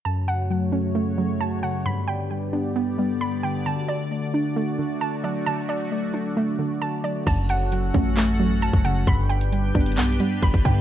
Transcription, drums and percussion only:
7.27 kick loud
7.27 closed hi-hat medium
7.27 crash loud
7.49 closed hi-hat medium
7.72 closed hi-hat medium
7.94 kick loud
7.94 closed hi-hat medium
8.17 clap loud
8.17 closed hi-hat medium
8.62 closed hi-hat medium
8.73 kick loud
8.85 closed hi-hat medium
9.07 kick loud
9.07 closed hi-hat medium
9.30 closed hi-hat medium
9.30 open hi-hat medium
9.41 closed hi-hat medium
9.52 closed hi-hat medium
9.75 kick loud
9.75 closed hi-hat soft
9.81 closed hi-hat medium
9.86 closed hi-hat medium
9.92 closed hi-hat medium
9.97 clap loud
9.97 closed hi-hat medium
10.05 closed hi-hat medium
10.12 closed hi-hat medium
10.20 closed hi-hat medium
10.42 kick loud
10.42 closed hi-hat medium
10.54 kick loud
10.65 kick loud
10.65 closed hi-hat medium

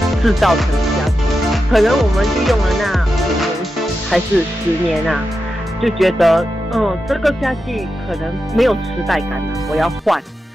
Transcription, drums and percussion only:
0.13 kick loud
0.37 open hi-hat loud
0.37 ride medium
0.60 kick loud
0.60 clap loud
0.84 open hi-hat loud
0.84 ride medium
1.07 kick loud
1.30 open hi-hat loud
1.30 ride medium
1.54 kick loud
1.54 clap loud
1.77 open hi-hat loud
1.77 ride medium
2.01 kick loud
2.24 open hi-hat loud
2.24 ride medium
2.47 kick loud
2.47 clap loud
2.59 open hi-hat medium
2.71 open hi-hat loud
2.71 ride medium
2.94 kick loud
3.18 open hi-hat loud
3.18 ride medium
3.29 clap soft
3.41 clap loud
3.65 open hi-hat loud
3.65 ride medium
3.88 crash medium

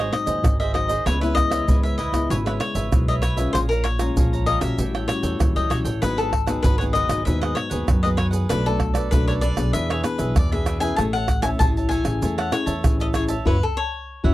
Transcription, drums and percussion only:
0.13 pandeiro medium
0.13 tamborim medium
0.27 pandeiro medium
0.27 shaker medium
0.44 pandeiro medium
0.44 tamborim medium
0.44 shaker medium
0.44 surdo loud
0.61 pandeiro soft
0.61 shaker soft
0.75 pandeiro medium
0.75 tamborim medium
0.89 pandeiro medium
0.89 shaker medium
1.07 pandeiro medium
1.07 tamborim medium
1.07 shaker medium
1.07 surdo medium
1.23 pandeiro soft
1.23 shaker soft
1.37 pandeiro medium
1.37 tamborim medium
1.37 shaker medium
1.37 surdo medium
1.51 pandeiro medium
1.51 tamborim medium
1.51 shaker medium
1.68 pandeiro medium
1.68 shaker medium
1.68 surdo medium
1.85 pandeiro soft
1.85 shaker soft
1.99 pandeiro medium
2.14 pandeiro medium
2.14 tamborim medium
2.14 shaker medium
2.31 pandeiro medium
2.31 shaker medium
2.31 surdo medium
2.47 pandeiro soft
2.47 tamborim medium
2.47 shaker soft
2.61 pandeiro medium
2.61 tamborim medium
2.75 pandeiro medium
2.75 shaker medium
2.92 pandeiro medium
2.92 tamborim medium
2.92 shaker medium
2.92 surdo loud
3.09 pandeiro soft
3.09 shaker soft
3.23 pandeiro medium
3.23 tamborim medium
3.23 shaker medium
3.38 pandeiro medium
3.38 shaker medium
3.55 pandeiro medium
3.55 tamborim medium
3.55 shaker medium
3.55 surdo medium
3.71 pandeiro soft
3.71 shaker soft
3.85 pandeiro medium
3.85 tamborim medium
3.99 pandeiro medium
3.99 tamborim medium
3.99 shaker medium
4.17 pandeiro medium
4.17 shaker medium
4.17 surdo loud
4.33 pandeiro soft
4.33 shaker soft
4.47 pandeiro medium
4.61 pandeiro medium
4.61 tamborim medium
4.61 shaker medium
4.78 pandeiro medium
4.78 shaker medium
4.78 surdo medium
4.95 pandeiro soft
4.95 tamborim medium
4.95 shaker soft
5.09 pandeiro medium
5.09 tamborim medium
5.09 shaker medium
5.23 pandeiro medium
5.23 shaker medium
5.40 pandeiro medium
5.40 tamborim medium
5.40 shaker medium
5.40 surdo loud
5.57 pandeiro soft
5.57 shaker soft
5.71 pandeiro medium
5.71 tamborim medium
5.71 shaker medium
5.85 pandeiro medium
5.85 shaker medium
6.03 pandeiro medium
6.03 tamborim medium
6.03 shaker medium
6.03 surdo medium
6.19 pandeiro soft
6.19 shaker soft
6.33 pandeiro medium
6.33 tamborim medium
6.33 surdo medium
6.47 pandeiro medium
6.47 tamborim medium
6.47 shaker medium
6.64 pandeiro medium
6.64 shaker medium
6.64 surdo medium
6.81 pandeiro soft
6.81 shaker soft
6.95 pandeiro medium
6.95 shaker medium
7.09 pandeiro medium
7.09 tamborim medium
7.09 shaker medium
7.27 pandeiro medium
7.27 shaker medium
7.27 surdo medium
7.43 pandeiro soft
7.43 tamborim medium
7.43 shaker soft
7.57 pandeiro medium
7.57 tamborim medium
7.71 pandeiro medium
7.71 shaker medium
7.88 pandeiro medium
7.88 tamborim medium
7.88 shaker medium
7.88 surdo loud
8.04 pandeiro soft
8.04 shaker soft
8.18 pandeiro medium
8.18 tamborim medium
8.33 pandeiro medium
8.33 shaker medium
8.50 pandeiro medium
8.50 tamborim medium
8.50 shaker medium
8.50 surdo medium
8.66 pandeiro soft
8.66 shaker soft
8.80 pandeiro medium
8.80 tamborim medium
8.80 surdo medium
8.95 pandeiro medium
8.95 tamborim medium
8.95 shaker medium
9.12 pandeiro medium
9.12 shaker medium
9.12 surdo medium
9.29 pandeiro soft
9.29 shaker soft
9.42 pandeiro medium
9.42 shaker medium
9.57 pandeiro medium
9.57 tamborim medium
9.57 shaker medium
9.74 pandeiro medium
9.74 shaker medium
9.74 surdo medium
9.90 pandeiro soft
9.90 tamborim medium
9.90 shaker soft
10.04 pandeiro medium
10.04 tamborim medium
10.04 shaker medium
10.19 pandeiro medium
10.19 shaker medium
10.36 pandeiro medium
10.36 tamborim medium
10.36 shaker medium
10.36 surdo loud
10.52 pandeiro soft
10.52 shaker soft
10.66 pandeiro medium
10.66 tamborim medium
10.66 shaker medium
10.81 pandeiro medium
10.81 shaker medium
10.98 pandeiro medium
10.98 tamborim medium
10.98 shaker medium
10.98 surdo medium
11.15 pandeiro soft
11.15 shaker soft
11.28 pandeiro medium
11.28 tamborim medium
11.28 shaker medium
11.28 surdo medium
11.43 pandeiro medium
11.43 tamborim medium
11.43 shaker medium
11.60 pandeiro medium
11.60 shaker medium
11.60 surdo loud
11.77 pandeiro soft
11.77 shaker soft
11.91 pandeiro medium
11.91 shaker medium
12.05 pandeiro medium
12.05 tamborim medium
12.05 shaker medium
12.22 pandeiro medium
12.22 shaker medium
12.22 surdo medium
12.39 pandeiro soft
12.39 tamborim medium
12.39 shaker soft
12.52 pandeiro medium
12.52 tamborim medium
12.52 shaker medium
12.67 pandeiro medium
12.67 shaker medium
12.84 pandeiro medium
12.84 tamborim medium
12.84 shaker medium
12.84 surdo loud
13.00 pandeiro soft
13.00 shaker soft
13.14 pandeiro medium
13.14 tamborim medium
13.14 shaker medium
13.28 pandeiro medium
13.28 shaker medium
13.46 surdo medium
14.24 surdo medium

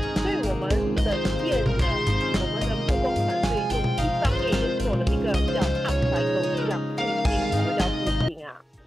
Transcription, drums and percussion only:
0.16 snare loud
0.16 closed hi-hat medium
0.43 closed hi-hat medium
0.70 kick loud
0.70 closed hi-hat medium
0.98 kick medium
0.98 closed hi-hat medium
1.25 snare loud
1.25 closed hi-hat medium
1.52 closed hi-hat medium
1.66 mid tom medium
1.79 kick medium
1.79 closed hi-hat medium
2.07 closed hi-hat medium
2.07 mid tom medium
2.34 snare loud
2.34 closed hi-hat medium
2.61 closed hi-hat medium
2.89 kick loud
2.89 closed hi-hat medium
3.16 closed hi-hat medium
3.43 snare loud
3.43 closed hi-hat medium
3.70 closed hi-hat medium
3.84 mid tom medium
3.98 closed hi-hat medium
4.25 kick medium
4.25 closed hi-hat medium
4.25 mid tom loud
4.52 snare loud
4.52 closed hi-hat medium
4.80 closed hi-hat medium
4.93 mid tom medium
5.07 kick loud
5.07 closed hi-hat medium
5.34 kick medium
5.34 closed hi-hat medium
5.62 snare loud
5.62 closed hi-hat medium
5.88 closed hi-hat medium
6.02 mid tom medium
7.25 kick loud
7.25 crash loud
7.52 closed hi-hat medium
7.80 snare loud
7.80 closed hi-hat medium
8.07 closed hi-hat medium
8.20 mid tom medium

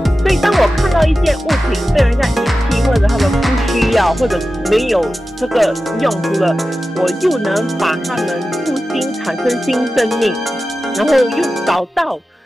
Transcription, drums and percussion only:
0.05 kick loud
0.05 closed hi-hat medium
0.19 closed hi-hat soft
0.29 cross-stick medium
0.29 open hi-hat loud
0.43 closed hi-hat medium
0.54 kick medium
0.54 clap loud
0.54 closed hi-hat medium
0.67 closed hi-hat soft
0.78 open hi-hat loud
0.91 cross-stick medium
0.91 closed hi-hat medium
1.02 kick loud
1.02 closed hi-hat medium
1.16 closed hi-hat soft
1.26 open hi-hat loud
1.40 closed hi-hat medium
1.50 kick medium
1.50 clap loud
1.50 open hi-hat medium
1.75 open hi-hat loud
1.88 closed hi-hat medium
1.99 kick loud
1.99 closed hi-hat medium
2.12 closed hi-hat soft
2.23 cross-stick medium
2.23 open hi-hat loud
2.37 cross-stick medium
2.37 closed hi-hat medium
2.47 kick loud
2.47 clap loud
2.47 closed hi-hat medium
2.61 closed hi-hat soft
2.71 open hi-hat loud
2.85 cross-stick medium
2.85 closed hi-hat medium
2.96 kick loud
2.96 closed hi-hat medium
3.09 open hi-hat medium
3.20 clap medium
3.20 open hi-hat loud
3.33 closed hi-hat medium
3.44 kick loud
3.44 snare medium
3.44 clap loud
3.44 closed hi-hat medium
3.58 snare medium
3.58 closed hi-hat soft
3.68 open hi-hat loud
3.82 snare medium
3.82 closed hi-hat medium
3.92 closed hi-hat medium
3.92 crash medium
3.92 shaker soft
4.06 closed hi-hat soft
4.17 shaker medium
4.30 closed hi-hat medium
4.30 shaker soft
4.41 closed hi-hat medium
4.41 shaker soft
4.54 closed hi-hat soft
4.66 shaker medium
4.79 closed hi-hat soft
4.79 shaker soft
4.89 closed hi-hat medium
4.89 shaker soft
5.03 closed hi-hat soft
5.14 shaker medium
5.27 closed hi-hat medium
5.27 shaker soft
5.38 closed hi-hat medium
5.38 shaker soft
5.63 shaker medium
5.75 closed hi-hat soft
5.75 shaker soft
5.86 closed hi-hat medium
5.86 shaker soft
6.00 closed hi-hat soft
6.11 shaker medium
6.24 closed hi-hat soft
6.24 shaker soft
6.34 closed hi-hat medium
6.34 shaker soft
6.48 closed hi-hat soft
6.59 shaker medium
6.72 closed hi-hat soft
6.72 shaker soft
6.83 closed hi-hat medium
6.83 shaker soft
6.96 closed hi-hat soft
7.08 shaker medium
7.21 closed hi-hat medium
7.21 shaker soft
7.31 closed hi-hat medium
7.31 shaker soft
7.45 closed hi-hat soft
7.56 shaker medium
7.69 closed hi-hat soft
7.69 shaker soft
7.80 closed hi-hat medium
7.80 shaker soft
7.93 closed hi-hat soft
8.05 shaker medium
8.17 closed hi-hat soft
8.17 shaker soft
8.28 closed hi-hat medium
8.28 shaker soft
8.42 closed hi-hat soft
8.53 shaker medium
8.66 closed hi-hat soft
8.66 shaker soft
8.76 closed hi-hat medium
8.76 shaker soft
8.90 closed hi-hat soft
9.01 shaker medium
9.14 closed hi-hat soft
9.14 shaker soft
9.25 closed hi-hat medium
9.25 shaker soft
9.50 shaker medium
9.63 closed hi-hat soft
9.63 shaker soft
9.73 closed hi-hat medium
9.73 shaker soft
9.87 closed hi-hat soft
9.98 shaker medium
10.11 closed hi-hat soft
10.11 shaker soft
10.22 closed hi-hat medium
10.22 shaker soft
10.35 closed hi-hat soft
10.46 shaker medium
10.59 closed hi-hat soft
10.59 shaker soft
10.70 closed hi-hat medium
10.70 shaker soft
10.83 closed hi-hat soft
10.95 shaker medium
11.08 closed hi-hat soft
11.08 shaker soft
11.18 closed hi-hat medium
11.18 shaker soft
11.32 closed hi-hat soft
11.43 shaker medium
11.56 closed hi-hat soft
11.56 shaker soft
11.67 closed hi-hat medium
11.67 shaker soft

